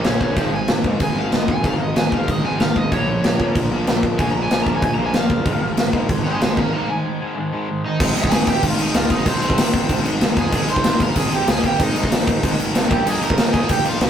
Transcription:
Already playing: A#2 F3 A#3
0.04 A#1 A#2 F3 C#5 F5, snare, crash
0.21 A#1 A#2 F3 C#5 F5, kick
0.36 G#1 G#2 D#3 G#3 C5 F5, kick, crash
0.53 G#1 G#2 D#3 G#5
0.68 G#1 G#2 D#3, snare, crash
0.84 G#2 D#3 G#3, kick
0.99 G#1 G#2 D#3 G#3 G#5, kick, crash
1.16 G#1 G#2 D#3 G#3 F5
1.32 G#1 G#2 D#3 D#5, snare, crash
1.48 G#2 D#3 G#5, kick
1.63 G#1 G#2 D#3 G#3 F5, kick, crash
1.79 G#1 G#2 D#3 D#5
1.96 G#1 G#2 D#3 G#5, snare, crash
2.12 G#1 G#2 D#3 G#3 F5, kick
2.28 G#1 G#2 D#3 G#3 D#5, kick, crash
2.43 G#1 G#2 D#3 G#3 G#5
2.59 G#1 G#2 D#3 F5, snare, crash
2.76 G#1 G#2 D#3 D#5, kick
2.91 A#1 A#2 F3 A#3 C#5, kick, crash
3.07 A#1 A#2 F3
3.23 A#1 A#2 F3, snare, crash
3.39 A#2 F3 A#3, kick
3.55 A#1 A#2 F3 A#3, kick, crash
3.71 A#1 A#2 F3 A#3
3.87 A#1 A#2 F3, snare, crash
4.03 A#2 F3, kick
4.19 A#1 A#2 F3 A#3 G#5, kick, crash
4.31 A#1 A#2 A#5
4.35 F3
4.43 G#5
4.51 A#1 A#2 F3 G#5, snare, crash
4.64 A#1 A#2 F3 A#3 A#5, kick
4.75 G#5
4.82 A#1 A#2 F3 A#3 G#5, kick, crash
4.94 A#1 A#2 F3 A#5
4.99 A#3
5.06 G#5
5.13 A#1 A#2 F3 F5, snare, crash
5.30 F#1 A#2 F3, kick
5.45 G#1 G#2 D#3 G#3, kick, crash
5.61 G#1 G#2 D#3
5.77 G#1 G#2 D#3, snare, crash
5.93 G#2 D#3 G#3, kick
6.09 G#1 G#2 D#3 G#3, kick, crash
6.25 G#1 G#2 D#3 G#3 D#5 G#5
6.40 G#1 G#2 D#3 D#5 G#5, snare, crash
6.57 G#2 D#3 F5 A#5, kick
6.73 G#2 D#3 G#3 F5 A#5
6.89 G#2 D#3 G#5
7.06 G#2 D#3
7.21 G#2 D#3 G#3
7.36 G#2 D#3 G#3
7.52 G#2 D#3 G#3
7.69 G#2 D#3
7.85 G#2 D#3 D#4 D#5
8.00 G#1 G#2 D#3 G#3, kick, crash
8.14 G#1 G#2 D#3 G#3 G#4 G#5, crash
8.24 kick
8.31 G#1 G#2 D#3 G#3, snare, crash
8.46 G#2 D#3 G#3 G4 G5, kick, crash
8.63 G#1 G#2 D#3 G#3 F4 F5, kick, crash
8.79 G#2 D#3 G#3 D#4 D#5, crash
8.94 C#2 G#2 D#3 G#3 F4 F5, snare, crash
9.10 G#1 G#2 D#3 G#3 D#4 D#5, kick, crash
9.26 G#1 G#2 D#3 G#3 C4 C5, kick, crash
9.40 G#1 G#2 D#3 G#3 C4 C5, crash
9.50 kick
9.56 G#1 G#2 D#3 G#3, snare, crash
9.72 G#2 D#3 G#3, kick, crash
9.88 G#1 G#2 D#3 G#3, kick, crash
10.04 G#1 G#2 D#3 G#3, crash
10.21 G#1 G#2 D#3 G#3, snare, crash
10.36 F1 G#2 D#3 G#3 G#4 G#5, kick, crash
10.52 G#1 G#2 D#3 G#3, kick, crash
10.67 G#1 G#2 D#3 G#3 C5 C6, crash
10.76 kick
10.83 G#1 G#2 D#3 G#3, snare, crash
10.99 G#2 D#3 G#3 A#4 A#5, kick, crash
11.15 G#1 G#2 D#3 G#3 G#4 G#5, kick, crash
11.31 G#2 D#3 G#3 G4 G5, crash
11.47 C#2 G#2 D#3 G#3 G#4 G#5, snare, crash
11.63 G#1 G#2 D#3 G#3 G4 G5, kick, crash
11.78 G#1 G#2 D#3 G#3 D#4, kick, crash
11.82 D#5
11.94 G#1 G#2 D#3 G#3 D#4 D#5, crash
12.04 kick
12.11 G#1 G#2 D#3 G#3, snare, crash
12.26 G#2 D#3 G#3, kick, crash
12.42 G#1 G#2 D#3 G#3, kick, crash
12.58 G#1 G#2 D#3 G#3, crash
12.74 G#1 G#2 D#3 G#3, snare, crash
12.90 G1 D#3 A#3 D#4 G4 G5, kick, crash
13.05 G1 D#3 A#3 D#4 G#4 G#5, crash
13.21 G1 D#3 A#3 D#4 A#4 A#5, crash
13.30 kick
13.37 G1 D#3 A#3 D#4, snare, crash
13.52 D#3 A#3 D#4 G#4 G#5, kick, crash
13.68 G1 D#3 A#3 D#4 G4 G5, kick, crash
13.84 D#3 A#3 D#4 F4 F5, crash
14.00 C2 D#3 A#3 D#4, snare, crash

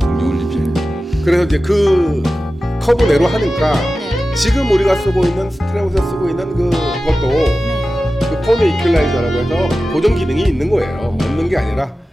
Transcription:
0.00 D#2 A#3 C#4 F4 G4, kick, closed hi-hat
0.58 D#2
0.75 F3 A#3 C#4 G4, snare, closed hi-hat
1.13 D#2, kick
1.50 D#2, kick, closed hi-hat
1.87 A#3 C#4 G4
2.07 D#2
2.24 F3 A#3 C#4 G4, snare, closed hi-hat
2.61 A#1 A#3 C#4 G4
2.98 A#1 F3 C4 D4 F4 G#4 C#5, kick, closed hi-hat
3.22 A#4
3.39 C#5
3.57 A#1 A#4
3.73 F3 C4 D4 G#4, snare, closed hi-hat
3.77 C#5
3.97 A#4
4.11 A#1 C#5, kick
4.33 A#4
4.48 A#1 G#4, kick, closed hi-hat
4.85 C4 D4 G#4
5.06 A#1
5.22 F3 C4 D4 G#4, snare, closed hi-hat
5.60 F2 C4 D4 G#4
5.97 A#1 C3 D4 F4 G#4, kick, closed hi-hat
6.54 A#1
6.72 F3 C4 D4 F4 G#4, snare, closed hi-hat
6.92 G#4, snare
7.09 A#1 A#4, kick
7.31 C#5
7.46 A#1, kick, closed hi-hat
7.84 C4 D4 G#4
8.04 A#1
8.21 F3 C4 D4 G#4, snare, closed hi-hat
8.44 A#4
8.58 F2 C4 D4 G#4
8.80 F4
8.95 F1 D#3 A3 C4 D#4 F4 G4, kick, closed hi-hat
9.53 F1
9.70 D#3 A3 C4 G4, snare, closed hi-hat
10.08 F1, kick
10.45 F1, kick, closed hi-hat
10.82 A3 C4 G4
11.02 F1
11.20 D#3 A3 C4 G4, snare, closed hi-hat
11.57 C2 A3 C4 G4

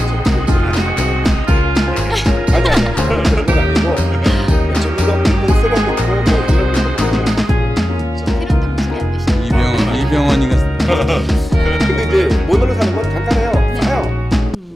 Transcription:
Already playing: A#1 C4 D#4 F#4 G#4 D#5 F#5 C6
0.25 C2 C4 D#4 F#4 A#4, kick, snare, closed hi-hat, tambourine
0.47 F1 G#2 C4 D#4 F4 F#4 G#4, kick, closed hi-hat, tambourine
0.74 C4 D#4 F#4, snare, clap, closed hi-hat, tambourine
0.98 C2 C4 D#4 F#4 G#4, clap, closed hi-hat, tambourine
1.25 D#4, kick, snare, closed hi-hat, tambourine
1.47 C#2 C#3 G#3 A#3 C#4 F4 G#4 A#4 F5 G#5, kick, closed hi-hat, tambourine
1.75 snare, closed hi-hat, tambourine
1.87 C#4 F4 G#4 C5
1.97 G#1 G#4, clap, closed hi-hat, tambourine
2.25 C#4 F4 G#4 A#4 C#5, kick, snare, closed hi-hat, tambourine
2.47 A#1 C#4 F4 G#4 C#5, kick, closed hi-hat, tambourine
2.74 snare, clap, closed hi-hat, tambourine
2.97 D2 C#4 F4 G#4 C5, clap, closed hi-hat, tambourine
3.25 kick, snare, closed hi-hat, tambourine
3.48 D#2 D#3 A#3 C#4 D#4 G4 A#4 D#5 G5, kick, closed hi-hat, tambourine
3.75 snare, closed hi-hat, tambourine
3.86 C#4 D#4 G4 C#5
3.97 F2, clap, closed hi-hat, tambourine
4.24 G2 C#4 D#4 F4 G4 C5, kick, snare, closed hi-hat, tambourine
4.48 D#2 G3 A#3 C#4 D#4 G4 A#4, kick, closed hi-hat, tambourine
4.75 A#3 C#4 G4, snare, clap, closed hi-hat, tambourine
4.98 F2 C#4 D#4 G4 A#4, clap, closed hi-hat, tambourine
5.25 G2 G4, kick, snare, closed hi-hat, tambourine
5.47 G#1 G#2 C4 D#4 F#4 G#4 D#5 F#5 C6, kick, closed hi-hat, tambourine
5.75 snare, closed hi-hat, tambourine
5.87 C4 D#4 F#4 A#4
5.98 A#1 A#4, clap, closed hi-hat, tambourine
6.26 C4 D#4 F#4 G#4 C5, kick, snare, closed hi-hat, tambourine
6.48 C2 C4 D#4 F#4 A#4, kick, closed hi-hat, tambourine
6.75 snare, clap, closed hi-hat, tambourine
6.98 A1 C4 D#4 F#4 A#4, snare, clap, closed hi-hat, tambourine
7.13 snare
7.26 snare, closed hi-hat, tambourine
7.38 snare
7.49 A#1 A#2 A#3 C#4 F4 G#4, kick, closed hi-hat
7.76 F2, snare, closed hi-hat
7.88 A#3 C#4 F4 A#4
7.99 D#2, closed hi-hat
8.26 A#3 C#4 F4 F#4 A#4, kick, snare, closed hi-hat
8.48 C#2 C#3 G#3 B3 D#4 F4 A#4, kick, closed hi-hat
8.77 B3 F4 G#4, snare, closed hi-hat
8.89 B3 D#4 F4 A#4
9.00 F1, closed hi-hat
9.27 B3 D#4 F4 B4, kick, snare, closed hi-hat
9.50 F#1 A#3 C#4 D#4 F#4 A#4, kick, closed hi-hat
9.78 A#1 F#4, snare, closed hi-hat
9.90 C#4 D#4 F#4 G#4
10.01 C2 G#4, closed hi-hat
10.28 C#4 D#4 F#4 A#4, kick, snare, closed hi-hat
10.51 C#2 C#4 D#4 F#4 C#5, kick, closed hi-hat
10.79 D#2, snare, closed hi-hat
10.89 C#4 D#4 F#4 A#4
11.02 D2, closed hi-hat
11.29 C#4 D#4 F#4 A#4, kick, snare, closed hi-hat
11.51 D#2 D#3 C#4 D#4 F#4 A#4, kick, closed hi-hat
11.80 C#2, snare, closed hi-hat
11.91 C#4 D#4 F#4 A#4
12.03 D#2, closed hi-hat
12.30 C#4 D#4 F#4 G#4 A#4, kick, snare, closed hi-hat
12.53 F#2 A#3 C#4 D#4 F#4 A#4, kick, closed hi-hat
12.81 C#4 F#4 A#4, snare, closed hi-hat
12.93 C#4 D#4 F#4 A#4
13.03 G1, closed hi-hat
13.31 C#4 D#4 F#4 G#4, kick, snare, closed hi-hat
13.53 G#1 G#2 C#4 D#4 F#4 G#4, kick, closed hi-hat
13.81 C2 C#4 D#4 F#4, snare, closed hi-hat
13.92 C#4 D#4 F#4 G#4
14.04 A#1, closed hi-hat
14.31 C#4 D#4 F#4 G#4, kick, snare, closed hi-hat

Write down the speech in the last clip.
네. 제가 그 이름을 아잘 가벼운 목소리들 얘기하시는 거죠? 아니 아니요 가볍다는 건 아니고 좀더 굉장히 세련됐고 뭐 네. 이런 듯한 느낌을 어. 받을 수는 있죠. 세련된 네. 목소리 안 되시죠? 이병헌 이병헌이가 던졌던데. 세련된 근데 목소리 이제 모노를 사는 건 간단해요. 네. 싸요. 음.